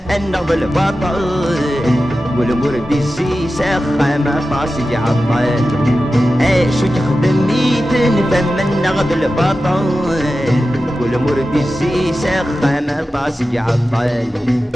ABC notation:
X:1
M:5/4
L:1/8
Q:1/4=94
K:Cmix
V:1 name="Viola section"
[Ed]8- [Ed]2 | [Ed]8- [Ed]2 | [Ec]8- [Ec]2 | [Ec]8- [Ec] z |]
V:2 name="Harp" clef=bass
D, D D, D, D, D, D, D, D, D, | D, D D, D, D, D, D, D, D, D, | D, D D, D, D, D, D, D, D, D, | D, D D, D, D, D, D, D, D, D, |]
V:3 name="Cello section" clef=bass
D,,8- D,,2 | D,,8- D,,2 | D,,8- D,,2 | D,,8- D,, z |]
V:4 name="Double bass section" clef=bass
D,,2 z8 | D,,2 z8 | D,,2 z8 | D,,2 z8 |]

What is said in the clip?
النغض البطل. والمرد الزيسة خامة طاسي عطل. اشوج خدمي تنفهم النغض البطل؟ كل مرد السيس خام طاسق عطال